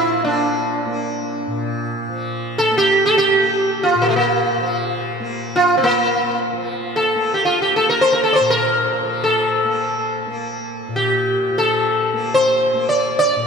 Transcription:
Already playing: tanpura A#2 F3 A#3, sitar E4
0.24 tanpura A#3, sitar D4
0.86 tanpura A#3
1.47 tanpura A#2
2.09 tanpura F3
2.58 sitar A4
2.71 tanpura A#3
2.78 sitar G4
3.06 sitar A4
3.18 sitar G4
3.33 tanpura A#3
3.83 sitar F4
3.95 tanpura A#2
4.02 sitar A#3
4.09 sitar A3
4.16 sitar A#3
4.58 tanpura F3
5.20 tanpura A#3
5.56 sitar F4
5.77 sitar C4
5.82 tanpura A#3, sitar A#3
6.53 tanpura F3
6.96 sitar A4
7.15 tanpura A#3
7.34 sitar G4
7.45 sitar F4
7.62 sitar G4
7.76 tanpura A#3, sitar A4
7.89 sitar A#4
8.01 sitar C5
8.13 sitar A#4
8.24 sitar A4
8.33 sitar C5 D5
8.40 tanpura A#2
8.50 sitar A#4
9.02 tanpura F3
9.24 sitar A4
9.64 tanpura A#3
10.26 tanpura A#3
10.88 tanpura A#2
10.96 sitar G4
11.50 tanpura F3
11.58 sitar A4
12.13 tanpura A#3
12.34 sitar C5
12.74 tanpura A#3
12.89 sitar D5
13.19 sitar D5
13.36 tanpura A#2

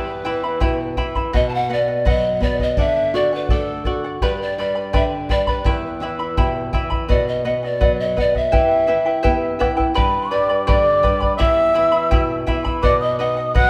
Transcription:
Already playing: nylon-string guitar E2, charango E4 G4 E5 G5 B5, pan flute B4
0.25 nylon-string guitar E3, charango E4 E5 G5 B5
0.43 charango E4 E5 B5
0.60 nylon-string guitar B2, charango E4 G4 E5 G5 B5, bombo low
0.97 nylon-string guitar E3, charango E4 E5 G5 B5, bombo low
1.15 charango E4 E5 B5, bombo low
1.33 nylon-string guitar B2, charango B4 D#5 F#5, pan flute D#5, bombo low
1.48 pan flute A5
1.54 pan flute F#5
1.69 nylon-string guitar B3, charango B4 D#5 F#5, pan flute D5
1.88 charango D#5 F#5
2.05 nylon-string guitar F#3, charango B4 D#5 F#5, pan flute D#5, bombo low
2.40 nylon-string guitar B3, charango B4 D#5 F#5, pan flute D5, bombo low
2.59 charango D#5 F#5, pan flute D#5, bombo low
2.77 nylon-string guitar D3, charango A4 D5 F#5, pan flute E5, bombo low
3.14 nylon-string guitar F#4, charango A4 D5 F#5, pan flute D5
3.33 pan flute B4, charango D5 F#5
3.49 nylon-string guitar A3, charango A4 D5 F#5, pan flute A4, bombo low
3.85 nylon-string guitar F#4, charango A4 D5 F#5, bombo low
4.04 charango D5 F#5
4.22 nylon-string guitar G2, charango G4 B4 D5 G5 B5, pan flute B4, bombo low
4.41 pan flute D5
4.58 nylon-string guitar G3, charango B4 D5 G5 B5, pan flute D5
4.75 charango B4 D5 B5
4.93 nylon-string guitar D3, charango G4 B4 D5 G5 B5, pan flute E5, bombo low
5.29 nylon-string guitar G3, charango B4 D5 G5 B5, pan flute D5, bombo low
5.47 pan flute B4, charango B4 D5 B5, bombo low
5.64 nylon-string guitar E2, charango E4 G4 E5 G5 B5, pan flute B4, bombo low
6.00 nylon-string guitar E3, charango E4 E5 G5 B5
6.19 charango E4 E5 B5
6.37 nylon-string guitar B2, charango E4 G4 E5 G5 B5, bombo low
6.73 nylon-string guitar E3, charango E4 E5 G5 B5, bombo low
6.90 charango E4 E5 B5, bombo low
7.09 nylon-string guitar B2, charango B4 D#5 F#5, pan flute D5, bombo low
7.27 pan flute D#5
7.45 nylon-string guitar B3, charango B4 D#5 F#5, pan flute D#5
7.63 pan flute D5, charango D#5 F#5
7.81 nylon-string guitar F#3, charango B4 D#5 F#5, bombo low
7.99 pan flute D#5
8.17 nylon-string guitar B3, charango B4 D#5 F#5, pan flute D5, bombo low
8.35 charango D#5 F#5, pan flute E5, bombo low
8.52 nylon-string guitar E3, charango E4 G4 B4 E5 G5, bombo low
8.87 charango E4 B4 E5 G5, nylon-string guitar E4
9.06 charango E4 B4 G5
9.23 nylon-string guitar B3, charango E4 G4 B4 E5 G5, bombo low
9.59 charango E4 B4 E5 G5, nylon-string guitar E4, bombo rim, bombo low
9.77 charango E4 B4 G5, bombo low
9.94 nylon-string guitar G2, charango G4 B4 D5 G5 B5, pan flute B4, quena B5, bombo low
10.30 nylon-string guitar G3, charango B4 D5 G5 B5, pan flute D5, quena D6
10.49 charango B4 D5 B5
10.65 nylon-string guitar D3, charango G4 B4 D5 G5 B5, pan flute D5, quena D6, bombo low
11.03 nylon-string guitar G3, charango B4 D5 G5 B5, bombo low
11.20 charango B4 D5 B5, bombo low
11.36 nylon-string guitar E2, charango E4 G4 E5 G5 B5, pan flute E5, quena E6
11.41 bombo low
11.74 nylon-string guitar E3, charango E4 E5 G5 B5
11.92 charango E4 E5 B5
12.11 nylon-string guitar B2, charango E4 G4 E5 G5 B5, bombo low
12.47 nylon-string guitar E3, charango E4 E5 G5 B5, bombo low
12.65 charango E4 E5 B5, bombo low
12.82 nylon-string guitar B2, charango B4 D#5 F#5, pan flute D5, quena D6, bombo low
13.00 pan flute D#5, quena D#6
13.19 nylon-string guitar D#4, charango B4 D#5 F#5, pan flute D#5, quena D#6
13.37 charango D#5 F#5
13.54 nylon-string guitar F#3, charango B4 D#5 F#5, pan flute F#5, quena F#6, bombo low

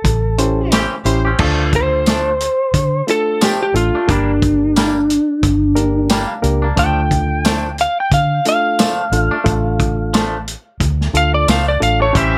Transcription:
Already playing: lead electric guitar A4
0.04 fingered electric bass A1, kick, closed hi-hat
0.38 reed electric piano C#4 E4 G4 C5, closed hi-hat
0.72 clean electric guitar E3 C4 C#4 G4, snare, closed hi-hat, tambourine
1.04 fingered electric bass A1, horn section C#4 G4 C5, reed electric piano C#4 E4 G4 C5, closed hi-hat
1.25 clean electric guitar C4 C#4 G4
1.38 fingered electric bass D2, clean electric guitar F3 A3 D4, reed electric piano A3 D4 F4 A4, kick, crash
1.73 lead electric guitar C5, kick, closed hi-hat
2.06 clean electric guitar F3 A3 D4, snare, closed hi-hat, tambourine
2.40 closed hi-hat
2.74 fingered electric bass D3, kick, closed hi-hat
3.07 reed electric piano A3 D4 F4 A4, lead electric guitar A4, closed hi-hat
3.41 clean electric guitar F3 A3 D4, lead electric guitar G4, snare, closed hi-hat, tambourine
3.63 lead electric guitar G4
3.73 fingered electric bass A1, reed electric piano A3 D4 F4 A4, lead electric guitar F4, closed hi-hat
3.95 clean electric guitar A3 D4
4.07 fingered electric bass G1, clean electric guitar G3 A#3 D4, reed electric piano A#3 D4 G4 A#4, lead electric guitar D4, kick, closed hi-hat
4.42 kick, closed hi-hat
4.76 clean electric guitar G3 A#3 D4, snare, closed hi-hat, tambourine
5.10 closed hi-hat
5.43 fingered electric bass G1, kick, closed hi-hat
5.75 reed electric piano A#3 D4 G4 A#4, closed hi-hat
6.09 clean electric guitar G3 A#3 D4, reed electric piano G5, snare, closed hi-hat, tambourine
6.28 reed electric piano F5
6.42 fingered electric bass C#2, reed electric piano A#3 D4 G4 A#4 D5, closed hi-hat
6.62 clean electric guitar A#3 D4
6.76 fingered electric bass D2, clean electric guitar F3 A3 D4, reed electric piano A3 D4 F4 A4, lead electric guitar G5, kick, closed hi-hat
7.11 kick, closed hi-hat
7.45 clean electric guitar F3 A3 D4, snare, closed hi-hat, tambourine
7.78 lead electric guitar F5, closed hi-hat
8.00 lead electric guitar G5
8.12 fingered electric bass D3, lead electric guitar F5, kick, closed hi-hat
8.45 reed electric piano A3 D4 F4 A4, lead electric guitar F5, closed hi-hat
8.79 clean electric guitar F3 A3 D4, snare, closed hi-hat, tambourine
9.12 fingered electric bass A1, reed electric piano A3 D4 F4 A4, closed hi-hat
9.31 clean electric guitar A3 D4
9.44 fingered electric bass A1, reed electric piano A3 D4 F4 A4, kick, closed hi-hat
9.80 kick, closed hi-hat
10.14 clean electric guitar F3 A3 D4, snare, closed hi-hat, tambourine
10.48 closed hi-hat
10.80 fingered electric bass D2, kick, closed hi-hat
11.01 snare
11.13 fingered electric bass D2, reed electric piano A3 D4 F4 A4, lead electric guitar F5, closed hi-hat
11.34 lead electric guitar D5
11.48 fingered electric bass C#2, clean electric guitar F3 A3 D4, lead electric guitar F5, snare, closed hi-hat, tambourine
11.68 lead electric guitar D5
11.80 fingered electric bass A1, reed electric piano A3 D4 F4 A4, lead electric guitar F5, closed hi-hat
12.00 clean electric guitar A3 D4, lead electric guitar C#5
12.13 fingered electric bass A1, clean electric guitar E3 C4 C#4 G4, reed electric piano C#4 E4 G4 C5, horn section C#4 G4 C5, kick, closed hi-hat
12.17 lead electric guitar E5

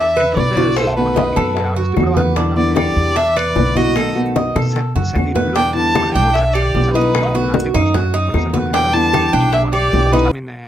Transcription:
Already playing: upright bass E2, cuban tres D4, violin E5
0.17 cuban tres B4, high bongo, high conga, claves
0.36 upright bass B1, nylon-string guitar D3 G3 B3 E4, violin D5, high bongo, low bongo, high conga
0.56 nylon-string guitar D3 G3 B3 E4, cuban tres F#4, high bongo, high conga
0.76 nylon-string guitar B2 D#3 A3 B3 F#4, cuban tres A4, violin C5, high bongo, high conga, claves
0.96 nylon-string guitar D#3 A3 B3 F#4, violin B4, high bongo, high conga
1.16 cuban tres D#5, high bongo, high conga
1.36 upright bass F#2, cuban tres A4, high conga, claves
1.56 muted nylon-string guitar stroke, high bongo, high conga
1.76 cuban tres F#4, high bongo, high conga
1.96 upright bass E2, nylon-string guitar D#3 A3 B3 F#4, high bongo, low bongo, high conga, claves
2.16 nylon-string guitar D#3 A3 B3 F#4, cuban tres B4, high bongo, high conga
2.36 nylon-string guitar B2 D3 G3 B3 E4, cuban tres D4, high bongo, high conga
2.56 nylon-string guitar D3 G3 B3 E4, violin D5, high bongo, high conga
2.76 cuban tres G4, violin D5, high bongo, high conga, claves
2.96 upright bass E2, high conga
3.16 cuban tres D4, violin E5, muted nylon-string guitar stroke, high bongo, high conga
3.36 cuban tres B4, violin D5, high bongo, high conga, claves
3.56 upright bass B1, nylon-string guitar D3 G3 B3 E4, high bongo, low bongo, high conga
3.75 nylon-string guitar D3 G3 B3 E4, cuban tres F#4, violin D#5, high bongo, high conga
3.95 nylon-string guitar B2 D#3 A3 B3 F#4, cuban tres A4, high bongo, high conga, claves
4.15 nylon-string guitar D#3 A3 B3 F#4, high bongo, high conga
4.36 cuban tres D#5, high bongo, high conga
4.56 upright bass B2, cuban tres A4, high conga, claves
4.76 muted nylon-string guitar stroke, high bongo, high conga
4.95 upright bass F#2, cuban tres F#4, high bongo, high conga
5.15 upright bass E2, nylon-string guitar D#3 A3 B3 F#4, high bongo, low bongo, claves
5.34 nylon-string guitar D#3 A3 B3 F#4, cuban tres B4, high bongo, low conga
5.54 nylon-string guitar B2 D3 G3 B3 E4, cuban tres D4, violin G5, high bongo, high conga
5.74 nylon-string guitar D3 G3 B3 E4, violin A5, high conga
5.95 cuban tres G4, high bongo, high conga, claves
6.14 upright bass B1, cuban tres D4, violin G5, high bongo, high conga
6.34 violin E5, muted nylon-string guitar stroke, high bongo, high conga
6.53 cuban tres G4, violin D5, high bongo, high conga, claves
6.74 upright bass B1, nylon-string guitar D3 G3 B3 E4, high bongo, low bongo, high conga
6.93 nylon-string guitar D3 G3 B3 E4, cuban tres D#4, violin B4, high bongo, high conga
7.14 nylon-string guitar B2 D#3 A3 B3 F#4, high bongo, high conga, claves
7.34 nylon-string guitar D#3 A3 B3 F#4, cuban tres F#4, high conga
7.54 high bongo, high conga
7.74 upright bass F#2, cuban tres D#4, high bongo, high conga, low conga, claves
7.94 cuban tres F#4, muted nylon-string guitar stroke, high bongo, high conga, low conga
8.14 cuban tres D#4, high bongo, high conga
8.34 upright bass E2, nylon-string guitar D#3 A3 B3 F#4, high bongo, low bongo, high conga, claves
8.53 nylon-string guitar D#3 A3 B3 F#4, cuban tres B4, high bongo, high conga
8.73 nylon-string guitar B2 D3 G3 B3 E4, cuban tres D4, violin G5, high bongo, high conga
8.93 nylon-string guitar D3 G3 B3 E4, violin A5, high conga
9.13 cuban tres G4, high bongo, high conga, claves
9.28 violin A5
9.33 upright bass B1, cuban tres D4, violin G5, high bongo, high conga
9.52 violin E5, muted nylon-string guitar stroke, high bongo, high conga
9.73 cuban tres G4, violin D5, high bongo, high conga, claves
9.92 upright bass B1, nylon-string guitar D3 G3 B3 E4, high bongo, low bongo, high conga
10.12 nylon-string guitar D3 G3 B3 E4, cuban tres D#4, violin B4, high bongo, high conga

